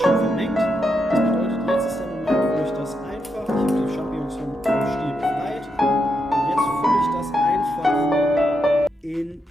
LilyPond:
<<
  \new Staff \with { instrumentName = "Upright piano" } { \time 4/4 \key cis \minor \tempo 4 = 54 cis''8 e''16 dis''16 e''8 des''8 dis''4. r8 | e''8 fis''8 gis''8 a''16 cis'''16 b''8 gis''8 fis''16 d''16 e''16 d''16 | }
  \new Staff \with { instrumentName = "Upright piano" } { \time 4/4 \key cis \minor <fis,, a cis' e'>4 <g,, bes des' e'>4 <gis,, gis cis' gis'>4 <gis,, gis bis gis'>4 | cis,4 <gis cis' gis'>4 e,4 <e d' gis'>4 | }
>>